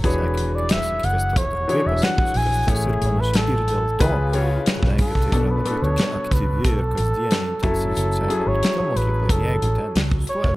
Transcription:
<<
  \new Staff \with { instrumentName = "Flugelhorn" } { \time 4/4 \key fis \minor \tempo 4 = 91 b'8. d''16 e''8 fis''8 cis''8. e''16 fis''8 gis''8 | gis'8. b'16 a'4 gis'4 r8 a'8~ | a'16 b'8 cis''8. b'8 a'4. a'8~ | a'8. cis''8. b'8 a'4 r8 cis''8 | }
  \new Staff \with { instrumentName = "Grand piano" } { \time 4/4 \key fis \minor <e d' fis' gis' cis''>4. r4 <e d' fis' gis' cis''>4. | <a e' cis'' gis''>4. r8 <cis cis' eis' b'>8 <cis cis' eis' cis''>4. | <b, b d' a'>8 <b, b d' a'>4. r4. <fis cis' e' a'>8~ | <fis cis' e' a'>8 <fis cis' e' gis'>4. r2 | }
  \new Staff \with { instrumentName = "Fingered electric bass" } { \clef bass \time 4/4 \key fis \minor e,,4. fis,,8 e,,8 r16 e,,16 r8 ais,,8 | a,,8 a,,4. cis,4 r16 b,,16 r16 bis,,16 | b,,8 r16 d,16 r8 cis,8 b,,8 a,,16 r8. fis,,8 | fis,,8 r16 gis,,16 r8 a,,8 fis,,8 a,,16 r16 cis,8 r16 eis,,16 | }
  \new DrumStaff \with { instrumentName = "Drums" } \drummode { \time 4/4 <hh bd>8 hh8 <hh sn>8 hh8 <hh bd>8 hh8 <hh sn>16 bd16 hho8 | <hh bd>8 hh8 <hh sn>8 hh8 <hh bd>8 hh8 <hh sn>16 <bd sn>16 <hho bd>16 bd16 | <hh bd>8 hh8 <hh sn>8 <hh bd>8 <hh bd>8 hh8 <hh sn>8 <hh bd>8 | hh8 hh8 <hh sn>8 hh8 <hh bd>8 hh8 <hh sn>16 bd16 hh16 bd16 | }
>>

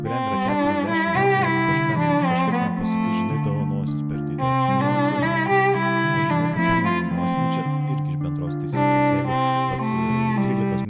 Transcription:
<<
  \new Staff \with { instrumentName = "Cello" } { \time 4/4 \key c \major \tempo 4 = 111 c'8. d'8. e'8 g'8 e'4 d'8 | c'8 b8 a4. r4. | c'8. d'8. e'8 g'8 e'4 d'8 | e'8 f'8 c'4. r4. |
d'4 c'4 a4 g4 | }
  \new Staff \with { instrumentName = "Clean electric guitar" } { \clef bass \time 4/4 \key c \major << { r4 e'8 g4 g4. | r4 c'8 f'8 r4 d'8 f'8 | r4 e'8 g4 g4. | <a c'>2 r4 d'8 f'8 |
<g e' g' c''>8 e'4 g'4. e'8 g'8 | } \\ { r8 g4 r8 c4 d8 e8 | f8 a4. d8 a4. | c8 g4 r8 c4 d8 e8 | f8 a8 f8 e8 d2 |
c2~ c8 c4. | } >> }
>>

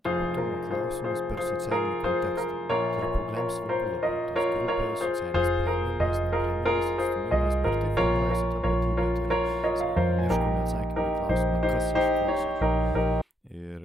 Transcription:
<<
  \new Staff \with { instrumentName = "Grand piano" } { \time 4/4 \key f \minor \tempo 4 = 91 << { r1 | r1 | r1 | r2 r8 ees''16 f''16 \tuplet 3/2 { f''8 aes''8 bes''8 } |
r1 | } \\ { <f' aes' c''>8 <f' aes' bes'>8 <f' aes' c''>8 <f' aes' c''>8 <f' aes' c''>8 <f' aes' bes'>8 <f' aes' c''>8 <f' aes' bes'>8 | <f' bes' des''>8 <f' bes' des''>8 <f' bes' des''>8 <f' bes' c''>8 <f' bes' ees''>8 <f' bes' des''>8 <f' bes' des''>8 <f' aes' c''>8 | <f' aes' c''>8 <f' aes' bes'>8 <f' aes' ees''>8 <f' aes' bes'>8 <f' aes' bes'>8 <f' aes' c''>8 <f' aes' ees''>8 <f' aes' bes'>8 | <f' bes' des''>8 <f' bes' des''>8 <f' bes' des''>8 <f' bes' des''>8 <f' bes' des''>8 <f' bes' des''>8 <f' bes' c''>8 <ees' g' bes'>8~ |
<ees' g' bes'>8 <ees' g' bes'>8 <ees' g' c''>8 <ees' g' c''>8 <ees' g' c''>8 <ees' g' des''>8 <ees' g' bes'>8 <ees' g' bes'>8 | } >> }
  \new Staff \with { instrumentName = "Grand piano" } { \clef bass \time 4/4 \key f \minor <f,, f,>1 | <bes,, bes,>2.~ <bes,, bes,>8 r8 | r1 | bes,4. r2 bes,8~ |
bes,4 r2. | }
  \new Staff \with { instrumentName = "Fingered electric bass" } { \clef bass \time 4/4 \key f \minor r1 | r1 | f,,4 f,,2 c,8 aes,,8 | bes,,4 bes,,2 f,8 bes,,8~ |
bes,,4 bes,,2 bes,,8 bes,,8 | }
>>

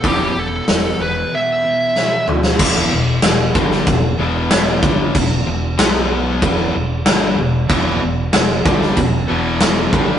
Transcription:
<<
  \new Staff \with { instrumentName = "Lead electric guitar" } { \time 4/4 \key e \minor \tempo 4 = 94 g'8 a'4 b'8 e''4. r8 | r1 | r1 | r1 | }
  \new Staff \with { instrumentName = "Distorted electric guitar" } { \clef bass \time 4/4 \key e \minor <e, b, e>8 r2. r8 | r1 | r1 | <e, b, e>8 <e, b,>8 <e, b,>8 <g, d g>8 <e, b,>8 <e, b, e>4 <g, d g>8 | }
  \new Staff \with { instrumentName = "Overdriven electric guitar" } { \clef bass \time 4/4 \key e \minor <e, b, e>8 r2. r8 | <e, b, e>8 <e, b,>8 <e, b,>8 <g, d g>8 <e, b,>8 <e, b, e>4 <g, d g>8 | <e, b,>8 <e, b,>8 <b, fis b>4 <e, b, e>8 <e, b,>8 <g, d g>8 <e, b,>8 | <e, b, e>8 <e, b,>8 <e, b,>8 <g, d g>8 <e, b,>8 <e, b, e>4 <g, d g>8 | }
  \new Staff \with { instrumentName = "Overdriven electric guitar" } { \clef bass \time 4/4 \key e \minor <e, b, e>8 <e, b, e>8 <e, b, e>8 <e, b, e>8 <e, b, e>8 <e, b, e>8 <e, b, e>8 <e, b, e>8 | <e, b, e>8 <e, b,>8 <e, b,>8 <g, d g>8 <e, b,>8 <e, b, e>4 <g, d g>8 | <e, b,>8 <e, b,>8 <b, fis b>4 <e, b, e>8 <e, b,>8 <g, d g>8 <e, b,>8 | <e, b, e>8 <e, b,>8 <e, b,>8 <g, d g>8 <e, b,>8 <e, b, e>4 <g, d g>8 | }
  \new Staff \with { instrumentName = "Fingered electric bass" } { \clef bass \time 4/4 \key e \minor e,,8 e,,8 e,,8 e,,8 r2 | e,,8 e,,8 e,,8 g,,8 e,,8 e,,4 g,,8 | e,,8 e,,8 b,,4 e,,8 e,,8 g,,8 e,,8 | e,,8 e,,8 e,,8 g,,8 e,,8 e,,4 g,,8 | }
  \new DrumStaff \with { instrumentName = "Drums" } \drummode { \time 4/4 <hho bd>4 <hho sn>4 r4 sn8 toml16 sn16 | <cymc bd>4 <cymc sn>8 bd16 sn16 <cymc bd>4 <cymc sn>8 bd8 | <cymc bd>4 <cymc sn>4 <cymc bd>4 <cymc sn>4 | <cymc bd>4 <cymc sn>8 bd16 sn16 <cymc bd>4 <cymc sn>8 bd8 | }
>>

